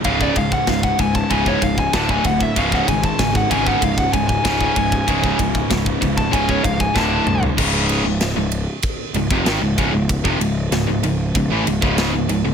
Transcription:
<<
  \new Staff \with { instrumentName = "Lead electric guitar" } { \time 4/4 \tempo 4 = 96 eis''16 d''16 eis''16 fis''16 eis''16 fis''16 gis''16 a''16 gis''16 cis''16 eis''16 gis''16 a''16 gis''16 fis''16 e''16 | eis''16 fis''16 gis''16 a''16 gis''16 fis''16 gis''16 fis''16 eis''16 fis''16 gis''16 gis''4~ gis''16~ | gis''4~ gis''16 r8 a''16 gis''16 cis''16 eis''16 gis''16 a''8. r16 | r1 |
r1 | }
  \new Staff \with { instrumentName = "Distorted electric guitar" } { \clef bass \time 4/4 <cis, gis, cis>8 <cis, gis,>8 <cis, gis,>8 <cis, gis,>8 <cis, gis, cis>8 <cis, gis,>8 <d, a, d>8 <d, a,>8 | <cis, gis, cis>8 <cis, gis,>8 <cis, gis,>8 <cis, gis, cis>8 <cis, gis,>8 <cis, gis,>8 <cis, gis, cis>8 <cis, gis,>8 | <cis, gis, cis>8 <cis, gis,>8 <cis, gis,>8 <cis, gis,>8 <cis, gis, cis>8 <cis, gis,>8 <d, a, d>8 <d, a,>8 | <cis, gis, cis>8. <cis, gis,>8 <cis, gis,>8 r8. <cis, gis,>16 <eis, bis,>16 <gis, dis>16 <cis, gis,>16 <cis, gis,>16 <cis, gis,>16~ |
<cis, gis,>16 <eis, bis,>16 <cis, gis,>8 <cis, gis,>16 <cis, gis,>16 <cis, gis,>8 <cis, gis,>16 <a, e>16 <cis, gis,>16 <cis, gis, cis>8 <cis, gis,>16 <cis, gis,>16 <cis, gis,>16 | }
  \new Staff \with { instrumentName = "Distorted electric guitar" } { \clef bass \time 4/4 <cis, gis, cis>8 <cis, gis,>8 <cis, gis,>8 <cis, gis,>8 <cis, gis, cis>8 <cis, gis,>8 <d, a, d>8 <d, a,>8 | <cis, gis, cis>8 <cis, gis,>8 <cis, gis,>8 <cis, gis, cis>8 <cis, gis,>8 <cis, gis,>8 <cis, gis, cis>8 <cis, gis,>8 | <cis, gis, cis>8 <cis, gis,>8 <cis, gis,>8 <cis, gis,>8 <cis, gis, cis>8 <cis, gis,>8 <d, a, d>8 <d, a,>8 | <cis, gis, cis>8. <cis, gis,>8 <cis, gis,>8 r8. <cis, gis,>16 <eis, bis,>16 <gis, dis>16 <cis, gis,>16 <cis, gis,>16 <cis, gis,>16~ |
<cis, gis,>16 <eis, bis,>16 <cis, gis,>8 <cis, gis,>16 <cis, gis,>16 <cis, gis,>8 <cis, gis,>16 <a, e>16 <cis, gis,>16 <cis, gis, cis>8 <cis, gis,>16 <cis, gis,>16 <cis, gis,>16 | }
  \new Staff \with { instrumentName = "Distorted electric guitar" } { \clef bass \time 4/4 <cis, gis, cis>2. <d, a, d>4 | <cis, gis, cis>2.~ <cis, gis, cis>8 <cis, gis, cis>8 | <cis, gis, cis>2. <d, a, d>4 | r1 |
r1 | }
  \new Staff \with { instrumentName = "Picked electric bass" } { \clef bass \time 4/4 cis,,8 cis,,8 cis,,8 cis,,8 cis,,8 cis,,8 d,,8 d,,8 | cis,,8 gis,,8 gis,,8 gis,,8 cis,,8 cis,,8 cis,,8 cis,,8 | cis,,8 cis,,8 cis,,8 cis,,8 cis,,8 cis,,8 d,,8 bis,,8 | cis,,8. cis,,8 cis,,8 r8. cis,,16 eis,,16 gis,,16 cis,,16 cis,,16 cis,,16~ |
cis,,16 eis,,16 cis,,8 cis,,16 cis,,16 cis,,8 cis,,16 a,,16 cis,,16 cis,,8 cis,,16 cis,,16 cis,,16 | }
  \new DrumStaff \with { instrumentName = "Drums" } \drummode { \time 4/4 <bd cymr>16 bd16 <bd cymr>16 bd16 <bd cymr sn>16 bd16 <bd cymr>16 bd16 <bd cymr>16 bd16 <bd cymr>16 bd16 <bd cymr sn>16 bd16 <bd cymr>16 bd16 | <bd cymr>16 bd16 <bd cymr>16 bd16 <bd cymr sn>16 bd16 <bd cymr>16 bd16 <bd cymr>16 bd16 <bd cymr>16 bd16 <bd cymr sn>16 bd16 <bd cymr>16 bd16 | <bd cymr>16 bd16 <bd cymr>16 bd16 <bd cymr sn>16 bd16 <bd cymr>16 bd16 <bd cymr>16 bd16 <bd cymr>16 bd16 <bd sn>8 toml16 tomfh16 | <cymc bd>8 cymr8 <cymr sn>8 cymr8 <bd cymr>8 cymr16 bd16 <cymr sn>8 <bd cymr>8 |
<bd cymr>16 bd16 cymr8 <cymr sn>8 cymr8 <bd cymr>8 cymr16 bd16 <cymr sn>8 cymr8 | }
>>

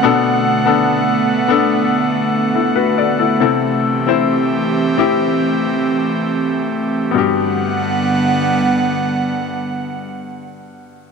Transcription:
<<
  \new Staff \with { instrumentName = "Grand piano" } { \time 4/4 \key g \major \tempo 4 = 65 << { r2. <e' a'>16 <fis' b'>16 <a' d''>16 <e' a'>16~ | <e' a'>16 r2. r8. | r1 | } \\ { <b d' a'>8. <b d' a'>4 <b d' a'>2 r16 | <c' e' a'>8. <c' e' c''>4 <c' e' g'>2 r16 | <b fis' g'>1 | } >> }
  \new Staff \with { instrumentName = "Grand piano" } { \clef bass \time 4/4 \key g \major b,4. r2 r8 | c4. r2 r8 | g,1 | }
  \new Staff \with { instrumentName = "Analog synth pad" } { \time 4/4 \key g \major << { <d b fis''>1 | <e c' g'>1 | <d g b fis''>1 | } \\ { a1~ | a1 | r1 | } >> }
>>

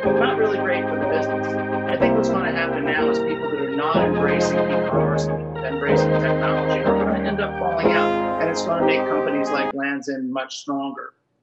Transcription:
<<
  \new Staff \with { instrumentName = "Horn section" } { \time 6/8 \key aes \major \tempo 4. = 62 << { r2. | r2. | r2. | r2. |
f'4 r8 g'4 aes'8 | } \\ { r2. | r2. | r2. | r2. |
<aes c'>4. <c' ees'>4. | } >> }
  \new Staff \with { instrumentName = "Tonewheel organ" } { \time 6/8 \key aes \major aes'8 ees'2~ ees'8 | r4 g'16 g'16 bes'4. | aes'8 c''4 r4 bes'16 bes'16 | c''4. bes'8 g'4 |
<aes c' ees'>2. | }
  \new Staff \with { instrumentName = "Tonewheel organ" } { \time 6/8 \key aes \major <aes, c' g'>2. | <c bes e'>4. r4. | <f aes ees'>4. <ees aes des'>8 r4 | <ees c' ees'>4. <ees g des'>8 r4 |
r2. | }
  \new Staff \with { instrumentName = "Upright piano" } { \time 6/8 \key aes \major <aes ees' g' c''>4~ <aes ees' g' c''>16 r16 <aes ees' g' des'' ees''>4~ <aes ees' g' des'' ees''>16 r16 | <bes e' g' c''>4~ <bes e' g' c''>16 r16 <bes e' g' bes'>4~ <bes e' g' bes'>16 r16 | <g aes ees' f' c''>4~ <g aes ees' f' c''>16 r16 <aes ees' f' des''>4~ <aes ees' f' des''>16 r16 | <aes c' ees' ces'' c''>4~ <aes c' ees' ces'' c''>16 r16 <g des' ees' bes'>4~ <g des' ees' bes'>16 r16 |
<c' ees' aes'>4~ <c' ees' aes'>16 r16 <c' ees' g'>4~ <c' ees' g'>16 r16 | }
  \new Staff \with { instrumentName = "Upright piano" } { \clef bass \time 6/8 \key aes \major <aes,, aes,>2. | <c, c>2. | <f,, f,>4. <ees, ees>4. | <ees, ees>4. <ees, ees>4. |
<aes,, aes,>2. | }
>>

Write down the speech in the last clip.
Not really great for the business. I think what's going to happen now is people that are not embracing e-commerce and embracing technology are going to end up falling out, and it's going to make companies like Lands' End much stronger.